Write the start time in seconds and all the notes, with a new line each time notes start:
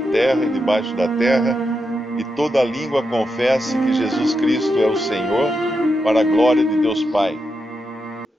Already playing: A#2
0.06 G4
0.20 F4
0.32 D#4
0.43 C4
0.57 A#3
1.16 A#2
3.65 C4
4.12 F4
4.20 D#4
4.59 G4
4.96 F4
5.84 D#4
6.20 A#2